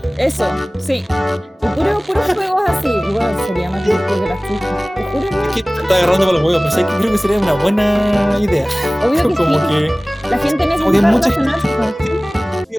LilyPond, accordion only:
\new Staff \with { instrumentName = "Accordion" } { \time 4/4 \key d \major \tempo 4 = 171 r4 <d' fis' a'>8 r4. <d' fis' a'>8 r8 | r8 <d' fis' a'>8 <d' fis' a'>8 r8 <d' fis' a'>8 r4 <d' fis' a'>8 | r4 <d' fis' a'>8 r4. <d' fis' a'>8 r8 | r4 <d' g' b'>8 r4. <d' g' b'>8 r8 |
r4 <d' fis' a'>8 r4. <d' fis' b'>8 r8 | r4 <d' g' b'>8 r4. <d' g' b'>8 r8 | r4 <d' fis' a'>8 r4. <d' fis' a'>8 r8 | r4 <d' g' b'>8 r4. <d' g' b'>8 r8 |
r4 <d' fis' a'>8 r4. <d' fis' a'>8 r8 | }